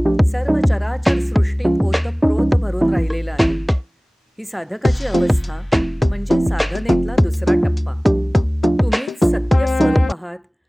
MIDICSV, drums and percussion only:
0, 0, Header, 1, 2, 480
1, 0, Start_track
1, 0, Key_signature, -1, "major"
1, 0, Tempo, 582524
1, 157, Time_signature, 4, 2, 24, 8
1, 8342, End_track
2, 0, Start_track
2, 0, Title_t, "Drums"
2, 158, Note_on_c, 9, 36, 112
2, 240, Note_off_c, 9, 36, 0
2, 523, Note_on_c, 9, 36, 91
2, 606, Note_off_c, 9, 36, 0
2, 876, Note_on_c, 9, 36, 93
2, 879, Note_on_c, 9, 38, 117
2, 879, Note_on_c, 9, 39, 92
2, 959, Note_off_c, 9, 36, 0
2, 961, Note_off_c, 9, 38, 0
2, 962, Note_off_c, 9, 39, 0
2, 1118, Note_on_c, 9, 36, 92
2, 1200, Note_off_c, 9, 36, 0
2, 1598, Note_on_c, 9, 37, 94
2, 1598, Note_on_c, 9, 38, 117
2, 1599, Note_on_c, 9, 39, 89
2, 1680, Note_off_c, 9, 37, 0
2, 1680, Note_off_c, 9, 38, 0
2, 1681, Note_off_c, 9, 39, 0
2, 2077, Note_on_c, 9, 36, 108
2, 2160, Note_off_c, 9, 36, 0
2, 2556, Note_on_c, 9, 37, 71
2, 2638, Note_off_c, 9, 37, 0
2, 2797, Note_on_c, 9, 36, 92
2, 2800, Note_on_c, 9, 38, 115
2, 2801, Note_on_c, 9, 39, 92
2, 2879, Note_off_c, 9, 36, 0
2, 2882, Note_off_c, 9, 38, 0
2, 2883, Note_off_c, 9, 39, 0
2, 3037, Note_on_c, 9, 36, 104
2, 3037, Note_on_c, 9, 38, 85
2, 3120, Note_off_c, 9, 36, 0
2, 3120, Note_off_c, 9, 38, 0
2, 3995, Note_on_c, 9, 60, 73
2, 3997, Note_on_c, 9, 42, 74
2, 3997, Note_on_c, 9, 49, 88
2, 3998, Note_on_c, 9, 36, 114
2, 4077, Note_off_c, 9, 60, 0
2, 4079, Note_off_c, 9, 42, 0
2, 4079, Note_off_c, 9, 49, 0
2, 4080, Note_off_c, 9, 36, 0
2, 4125, Note_on_c, 9, 42, 58
2, 4207, Note_off_c, 9, 42, 0
2, 4239, Note_on_c, 9, 42, 92
2, 4239, Note_on_c, 9, 60, 58
2, 4321, Note_off_c, 9, 42, 0
2, 4322, Note_off_c, 9, 60, 0
2, 4364, Note_on_c, 9, 36, 99
2, 4446, Note_off_c, 9, 36, 0
2, 4480, Note_on_c, 9, 42, 76
2, 4563, Note_off_c, 9, 42, 0
2, 4717, Note_on_c, 9, 36, 92
2, 4719, Note_on_c, 9, 42, 87
2, 4720, Note_on_c, 9, 38, 114
2, 4721, Note_on_c, 9, 39, 94
2, 4800, Note_off_c, 9, 36, 0
2, 4802, Note_off_c, 9, 42, 0
2, 4803, Note_off_c, 9, 38, 0
2, 4804, Note_off_c, 9, 39, 0
2, 4959, Note_on_c, 9, 36, 94
2, 4960, Note_on_c, 9, 42, 78
2, 4962, Note_on_c, 9, 60, 73
2, 5041, Note_off_c, 9, 36, 0
2, 5043, Note_off_c, 9, 42, 0
2, 5044, Note_off_c, 9, 60, 0
2, 5197, Note_on_c, 9, 42, 71
2, 5197, Note_on_c, 9, 60, 73
2, 5280, Note_off_c, 9, 42, 0
2, 5280, Note_off_c, 9, 60, 0
2, 5439, Note_on_c, 9, 37, 98
2, 5439, Note_on_c, 9, 38, 117
2, 5439, Note_on_c, 9, 42, 71
2, 5440, Note_on_c, 9, 39, 94
2, 5521, Note_off_c, 9, 42, 0
2, 5522, Note_off_c, 9, 37, 0
2, 5522, Note_off_c, 9, 38, 0
2, 5523, Note_off_c, 9, 39, 0
2, 5561, Note_on_c, 9, 60, 51
2, 5566, Note_on_c, 9, 42, 59
2, 5643, Note_off_c, 9, 60, 0
2, 5648, Note_off_c, 9, 42, 0
2, 5674, Note_on_c, 9, 61, 84
2, 5678, Note_on_c, 9, 42, 74
2, 5757, Note_off_c, 9, 61, 0
2, 5761, Note_off_c, 9, 42, 0
2, 5914, Note_on_c, 9, 60, 70
2, 5918, Note_on_c, 9, 42, 80
2, 5919, Note_on_c, 9, 36, 114
2, 5996, Note_off_c, 9, 60, 0
2, 6000, Note_off_c, 9, 42, 0
2, 6001, Note_off_c, 9, 36, 0
2, 6047, Note_on_c, 9, 42, 57
2, 6129, Note_off_c, 9, 42, 0
2, 6157, Note_on_c, 9, 60, 58
2, 6160, Note_on_c, 9, 42, 95
2, 6240, Note_off_c, 9, 60, 0
2, 6242, Note_off_c, 9, 42, 0
2, 6402, Note_on_c, 9, 42, 74
2, 6485, Note_off_c, 9, 42, 0
2, 6638, Note_on_c, 9, 36, 96
2, 6641, Note_on_c, 9, 42, 85
2, 6720, Note_off_c, 9, 36, 0
2, 6724, Note_off_c, 9, 42, 0
2, 6879, Note_on_c, 9, 36, 91
2, 6880, Note_on_c, 9, 60, 73
2, 6881, Note_on_c, 9, 42, 79
2, 6961, Note_off_c, 9, 36, 0
2, 6963, Note_off_c, 9, 60, 0
2, 6964, Note_off_c, 9, 42, 0
2, 7114, Note_on_c, 9, 60, 74
2, 7117, Note_on_c, 9, 42, 71
2, 7196, Note_off_c, 9, 60, 0
2, 7200, Note_off_c, 9, 42, 0
2, 7246, Note_on_c, 9, 36, 93
2, 7328, Note_off_c, 9, 36, 0
2, 7359, Note_on_c, 9, 42, 69
2, 7360, Note_on_c, 9, 37, 98
2, 7360, Note_on_c, 9, 38, 116
2, 7360, Note_on_c, 9, 39, 93
2, 7441, Note_off_c, 9, 42, 0
2, 7442, Note_off_c, 9, 37, 0
2, 7442, Note_off_c, 9, 38, 0
2, 7443, Note_off_c, 9, 39, 0
2, 7479, Note_on_c, 9, 60, 52
2, 7485, Note_on_c, 9, 42, 58
2, 7562, Note_off_c, 9, 60, 0
2, 7568, Note_off_c, 9, 42, 0
2, 7594, Note_on_c, 9, 61, 79
2, 7597, Note_on_c, 9, 42, 78
2, 7676, Note_off_c, 9, 61, 0
2, 7680, Note_off_c, 9, 42, 0
2, 7836, Note_on_c, 9, 60, 73
2, 7838, Note_on_c, 9, 36, 113
2, 7838, Note_on_c, 9, 42, 76
2, 7919, Note_off_c, 9, 60, 0
2, 7920, Note_off_c, 9, 36, 0
2, 7920, Note_off_c, 9, 42, 0
2, 7965, Note_on_c, 9, 42, 61
2, 8048, Note_off_c, 9, 42, 0
2, 8078, Note_on_c, 9, 60, 58
2, 8079, Note_on_c, 9, 42, 88
2, 8161, Note_off_c, 9, 60, 0
2, 8162, Note_off_c, 9, 42, 0
2, 8204, Note_on_c, 9, 36, 97
2, 8286, Note_off_c, 9, 36, 0
2, 8342, End_track
0, 0, End_of_file